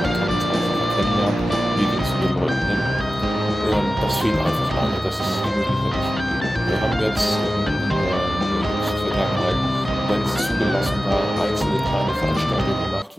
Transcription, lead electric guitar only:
0.05 0.27 F5 loud
0.28 1.23 D5 medium
1.51 1.99 D5 loud
1.99 2.22 D#5 loud
2.23 2.30 D#5 medium
2.49 3.00 G5 medium
3.00 3.76 D#5 medium
3.73 4.21 A#4 medium
4.21 4.47 C5 medium
4.45 4.69 D5 medium
4.71 5.47 D#5 medium
5.44 5.95 C5 loud
5.92 6.18 D#5 loud
6.17 6.41 G5 medium
6.42 6.55 A5 loud
6.55 6.92 G5 loud
6.93 7.15 F5 loud
7.17 7.68 D#5 medium
7.66 7.92 G5 medium
7.90 8.16 C5 loud
8.13 8.60 D5 medium
8.63 8.87 D#5 medium
8.88 9.11 D#5 medium
9.12 9.36 D#5 medium
9.37 9.85 D5 medium
9.85 10.09 D#5 loud
10.10 10.37 D#5 medium
10.35 10.87 G5 medium
10.86 11.56 D#5 loud
11.61 12.07 A#4 medium
12.09 12.35 C5 medium
12.37 12.52 D5 medium
12.53 12.59 D5 medium
12.60 13.02 D#5 medium

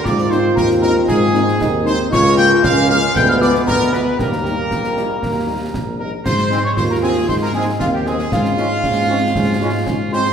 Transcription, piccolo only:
0.05 0.11 D6 loud
0.30 0.36 C6 medium
0.55 0.61 A#5 medium
0.81 1.06 A#5 medium
1.08 1.82 G#5 medium
1.86 1.92 C6 loud
2.13 2.36 C#6 loud
2.38 2.66 G6 loud
2.65 2.90 F6 loud
2.90 2.96 F6 loud
3.16 3.30 G6 loud
3.29 3.43 F6 loud
3.41 3.66 D6 loud
3.67 3.94 A#5 loud
3.93 4.19 B5 medium
4.18 5.98 A#5 medium
5.99 6.23 A#5 medium
6.25 6.61 C6 medium
6.64 6.70 C#6 medium
6.76 6.82 C6 medium
6.90 6.96 A#5 medium
7.03 7.09 G#5 medium
7.28 7.34 C6 medium
7.42 7.48 A#5 medium
7.54 7.78 G#5 medium
7.80 7.92 F5 medium
7.93 7.99 G5 medium
8.07 8.13 G#5 medium
8.32 9.90 F5 medium
10.12 10.32 C6 medium

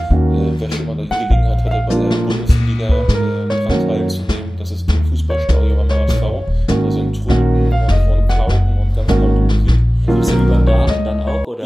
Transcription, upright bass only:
0.10 1.06 D#2 medium
1.10 muted upright bass stroke soft
1.30 2.45 A#1 medium
2.49 3.07 A#2 medium
3.08 3.67 G#2 medium
3.69 4.27 F#2 medium
4.29 4.87 F2 medium
4.88 5.46 D#2 medium
5.49 6.07 C#2 medium
6.08 6.28 A#1 medium
6.28 6.47 F#1 medium
6.47 6.66 D#1 medium
6.68 7.26 G#1 medium
7.28 7.86 A#1 medium
7.88 8.46 F1 medium
8.47 9.06 F#1 medium
9.08 9.66 G#1 medium
9.67 10.25 A#1 medium
10.27 10.86 B1 medium
10.86 11.45 C#2 medium

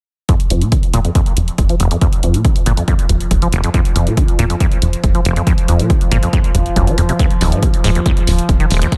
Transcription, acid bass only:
0.29 0.35 F2 medium
0.50 0.63 F2 medium
0.61 0.73 A#2 medium
0.72 0.78 D#3 loud
0.94 1.00 A#2 loud
1.05 1.10 F2 medium
1.15 1.21 F2 loud
1.69 1.75 F3 medium
1.80 1.89 F1 loud
1.91 1.97 F2 medium
2.01 2.08 F2 loud
2.23 2.36 F2 medium
2.34 2.46 A#2 medium
2.45 2.51 D#3 loud
2.66 2.72 A#2 loud
2.77 2.83 F2 medium
2.88 2.94 F2 loud
3.42 3.48 F3 medium
3.53 3.62 F1 loud
3.64 3.69 F2 medium
3.74 3.80 F2 loud
3.96 4.08 F2 medium
4.07 4.19 A#2 medium
4.17 4.23 D#3 loud
4.39 4.45 A#2 loud
4.50 4.56 F2 medium
4.60 4.67 F2 loud
5.15 5.21 F3 medium
5.25 5.34 F1 loud
5.36 5.42 F2 medium
5.47 5.53 F2 loud
5.68 5.81 F2 medium
5.79 5.91 A#2 medium
5.90 5.96 D#3 loud
6.12 6.18 A#2 loud
6.23 6.28 F2 medium
6.33 6.39 F2 loud
6.76 6.89 F#2 medium
6.87 6.96 F3 loud
6.98 7.02 F2 medium
7.09 7.12 C3 medium
7.20 7.26 D#2 loud
7.41 7.54 D#2 medium
7.52 7.64 G#2 medium
7.63 7.69 C#3 loud
7.84 7.90 G#2 loud
7.95 8.01 D#2 medium
8.06 8.12 D#2 loud
8.60 8.66 D#3 medium
8.70 8.80 D#1 loud
8.82 8.87 D#2 medium
8.92 8.97 D#2 loud

